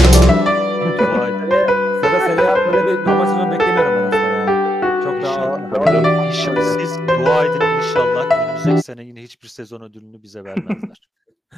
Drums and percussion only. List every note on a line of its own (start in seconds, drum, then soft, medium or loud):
0.05 snare soft
0.05 closed hi-hat soft
0.13 closed hi-hat medium
0.13 open hi-hat medium
0.13 tambourine medium
0.22 snare soft
0.22 tambourine soft